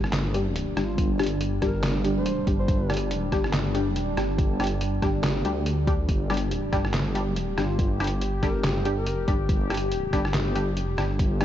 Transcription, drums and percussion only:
0.04 cross-stick medium
0.13 snare loud
0.13 clap loud
0.13 closed hi-hat medium
0.34 closed hi-hat medium
0.56 closed hi-hat medium
0.77 cross-stick medium
0.77 closed hi-hat medium
0.98 kick loud
0.98 closed hi-hat medium
1.19 cross-stick medium
1.19 closed hi-hat soft
1.23 closed hi-hat medium
1.26 closed hi-hat medium
1.41 closed hi-hat medium
1.62 kick medium
1.62 cross-stick medium
1.62 closed hi-hat medium
1.83 snare loud
1.83 clap medium
1.83 closed hi-hat medium
2.04 closed hi-hat medium
2.26 closed hi-hat medium
2.47 kick loud
2.47 closed hi-hat medium
2.68 kick loud
2.68 closed hi-hat medium
2.90 cross-stick medium
2.90 closed hi-hat soft
2.94 closed hi-hat medium
2.97 closed hi-hat medium
3.11 closed hi-hat medium
3.32 kick medium
3.32 cross-stick medium
3.32 closed hi-hat medium
3.44 cross-stick medium
3.53 snare loud
3.53 clap loud
3.53 closed hi-hat medium
3.75 closed hi-hat soft
3.96 closed hi-hat medium
4.17 cross-stick medium
4.17 closed hi-hat medium
4.38 kick loud
4.38 closed hi-hat medium
4.60 cross-stick medium
4.60 closed hi-hat soft
4.64 closed hi-hat medium
4.67 closed hi-hat medium
4.81 closed hi-hat medium
5.02 kick medium
5.02 cross-stick medium
5.02 closed hi-hat medium
5.24 snare loud
5.24 clap medium
5.24 closed hi-hat medium
5.45 closed hi-hat soft
5.66 closed hi-hat medium
5.87 kick loud
5.87 closed hi-hat medium
6.09 kick loud
6.09 closed hi-hat medium
6.30 cross-stick medium
6.30 closed hi-hat soft
6.34 closed hi-hat medium
6.37 closed hi-hat medium
6.51 closed hi-hat medium
6.73 kick medium
6.73 cross-stick medium
6.73 closed hi-hat medium
6.85 cross-stick medium
6.94 snare loud
6.94 clap medium
6.94 closed hi-hat medium
7.15 closed hi-hat soft
7.36 closed hi-hat medium
7.58 cross-stick medium
7.58 closed hi-hat soft
7.79 kick loud
7.79 closed hi-hat medium
8.00 cross-stick medium
8.00 closed hi-hat medium
8.04 closed hi-hat medium
8.07 closed hi-hat medium
8.21 closed hi-hat medium
8.43 kick medium
8.43 cross-stick medium
8.43 closed hi-hat medium
8.64 snare loud
8.64 clap medium
8.64 closed hi-hat medium
8.85 closed hi-hat medium
9.07 closed hi-hat medium
9.28 kick loud
9.28 closed hi-hat medium
9.49 kick loud
9.49 closed hi-hat medium
9.70 cross-stick medium
9.70 closed hi-hat medium
9.74 closed hi-hat medium
9.77 closed hi-hat medium
9.92 closed hi-hat medium
10.13 kick medium
10.13 cross-stick medium
10.13 closed hi-hat medium
10.25 cross-stick medium
10.34 snare loud
10.34 clap medium
10.34 closed hi-hat medium
10.56 closed hi-hat medium
10.77 closed hi-hat medium
10.98 cross-stick medium
10.98 closed hi-hat medium
11.19 kick loud
11.19 closed hi-hat medium
11.41 cross-stick medium
11.41 closed hi-hat medium

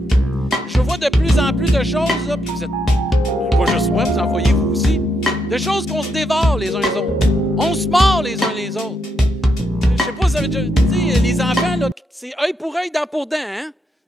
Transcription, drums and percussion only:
0.10 kick medium
0.10 closed hi-hat soft
0.51 cross-stick medium
0.51 closed hi-hat medium
0.75 kick medium
0.89 closed hi-hat medium
1.13 kick medium
1.28 kick medium
1.28 closed hi-hat medium
1.67 kick medium
1.67 closed hi-hat medium
2.06 cross-stick loud
2.06 closed hi-hat medium
2.46 closed hi-hat medium
2.88 kick medium
2.88 closed hi-hat medium
3.12 kick medium
3.25 closed hi-hat soft
3.52 kick medium
3.66 cross-stick medium
3.66 closed hi-hat medium
4.05 closed hi-hat medium
4.45 kick loud
4.45 closed hi-hat medium
4.84 kick medium
4.84 closed hi-hat medium
5.23 cross-stick loud
5.23 closed hi-hat medium
5.63 closed hi-hat medium
5.87 closed hi-hat soft
6.03 closed hi-hat medium
6.41 kick medium
6.41 closed hi-hat soft
6.66 closed hi-hat soft
6.82 cross-stick medium
6.82 closed hi-hat medium
7.21 kick medium
7.21 closed hi-hat medium
7.61 closed hi-hat medium
7.99 kick medium
7.99 closed hi-hat medium
8.39 cross-stick loud
8.39 closed hi-hat medium
8.78 closed hi-hat medium
9.04 closed hi-hat soft
9.19 kick medium
9.19 closed hi-hat medium
9.44 kick medium
9.57 closed hi-hat soft
9.81 kick medium
9.81 closed hi-hat soft
9.98 cross-stick loud
9.98 closed hi-hat medium
10.22 kick medium
10.36 closed hi-hat medium
10.76 kick medium
10.76 closed hi-hat medium
11.14 kick medium
11.14 closed hi-hat medium
11.54 cross-stick loud
11.54 closed hi-hat medium

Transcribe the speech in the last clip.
Je vois de plus en plus de choses, puis vous êtes, pas juste moi, vous en voyez vous aussi, de choses qu'on se dévore les uns les autres. On se mord les uns les autres. Euh, je sais pas si vous avez déjà. Tu sais, les enfants, là, c'est œil pour œil, dent pour dent, hein?